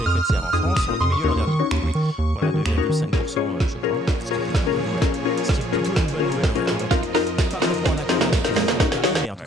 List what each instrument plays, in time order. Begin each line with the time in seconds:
Already playing: synth pluck C4 D#4 F4 A#4
0.06 analog synth bass F2, synth bell F6
0.30 analog synth bass F1, kick
0.53 analog synth bass F2, synth pluck C4 D#4 F4 G#4, synth bell D#6
0.65 analog synth bass F2
0.77 analog synth bass F1, finger snap, kick
0.89 synth pluck C4 D#4 F4 A#4
1.00 analog synth bass F2, synth bell C6
1.12 synth bell C#6
1.24 analog synth bass D#2, synth pluck C#4 D#4 F#4 A#4
1.36 analog synth bass D#2
1.47 analog synth bass D#3
1.59 synth pluck C#4 D#4 F#4 C#5
1.71 analog synth bass D#2, finger snap
1.83 analog synth bass D#2
1.95 analog synth bass D#3
2.18 analog synth bass D#2
2.42 analog synth bass D#3, synth pluck C#4 D#4 F#4 G#4
2.54 analog synth bass D#3
2.66 analog synth bass D#2, finger snap
2.77 synth pluck C#4 D#4 F#4 A#4
2.89 analog synth bass D#3
3.13 supersaw synth A#2 F3 G#4 C#5, synth pluck C#4 F4 G#4 A#4, kick, snare
3.36 synth pluck C#4 F4 G#4 C#5
3.60 kick, snare
3.83 synth pluck C#4 F4 G#4 A#4
4.08 kick, snare
4.31 synth pluck C#4 F4 G#4 A#4
4.54 kick, snare
4.66 synth pluck C#4 F4 G#4 A#4
5.01 synth pluck C#4 F4 G#4 A#4, kick, snare, closed hi-hat
5.14 closed hi-hat
5.25 synth pluck C#4 F4 G#4 A#4
5.38 closed hi-hat
5.49 kick, snare, closed hi-hat
5.61 closed hi-hat
5.72 synth pluck C#4 F4 G#4 A#4
5.85 closed hi-hat
5.96 kick, snare, closed hi-hat
6.08 closed hi-hat
6.19 synth pluck C#4 F4 G#4 A#4
6.32 closed hi-hat
6.43 kick, snare, closed hi-hat
6.55 synth pluck C#4 F4 G#4 A#4, closed hi-hat
6.67 snare
6.79 closed hi-hat
6.91 supersaw synth F2 A#4 D#5, synth pluck C4 D#4 F4 A#4, clean electric guitar F4, kick, snare, closed hi-hat
7.03 muted clean electric guitar stroke, closed hi-hat
7.14 synth pluck C4 D#4 F4 A#4, clean electric guitar D#4, snare, open hi-hat
7.27 closed hi-hat
7.38 kick, snare, closed hi-hat, tambourine
7.51 closed hi-hat
7.62 synth pluck C4 D#4 F4 A#4, clean electric guitar D#4, snare, open hi-hat
7.74 closed hi-hat
7.86 clean electric guitar C4, kick, snare, closed hi-hat
7.98 closed hi-hat
8.09 synth pluck C4 D#4 F4 G#4, muted clean electric guitar stroke, snare, open hi-hat
8.21 clean electric guitar A#3, snare, closed hi-hat
8.33 muted clean electric guitar stroke, kick, snare, closed hi-hat, tambourine
8.44 synth pluck C4 D#4 F4 A#4, snare, closed hi-hat
8.56 clean electric guitar G#3, snare, open hi-hat
8.68 clean electric guitar A#3, snare, closed hi-hat
8.80 supersaw synth D#2 D#3 F#4 C#5, synth pluck C#4 D#4 F#4 A#4, clean electric guitar D#4, kick, snare, closed hi-hat
8.92 muted clean electric guitar stroke, snare, closed hi-hat
9.04 clean electric guitar C#4, synth pluck C#4 D#4 F#4 C#5, snare, open hi-hat
9.15 snare, closed hi-hat